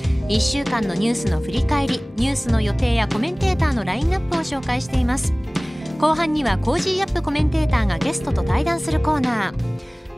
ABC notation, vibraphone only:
X:1
M:4/4
L:1/16
Q:"Swing 16ths" 1/4=98
K:Bbdor
V:1 name="Vibraphone"
z e c2 B A B6- B z3 | z16 | z16 | z e d2 B A B6- B z3 |]